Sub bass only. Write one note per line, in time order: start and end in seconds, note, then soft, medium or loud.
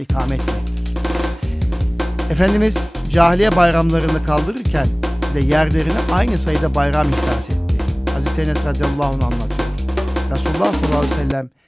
0.10 1.32 A#1 medium
1.43 1.60 D#2 medium
1.62 2.84 A#1 medium
2.95 3.69 F1 loud
3.71 4.45 A#1 medium
4.66 5.79 A#1 loud
5.80 6.16 A#1 loud
6.18 7.40 C2 loud
7.50 7.68 F2 medium
7.69 8.92 C2 loud
9.02 9.77 G1 loud
9.78 10.53 C2 medium
10.73 11.32 C2 loud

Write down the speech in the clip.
ikame etmektir. Efendimiz cahiliye bayramlarını kaldırırken de yerlerini aynı sayıda bayram ihdas etti. Hazreti Enes radıyallahu anh anlatıyor. Resulullah sallallahu aleyhi ve sellem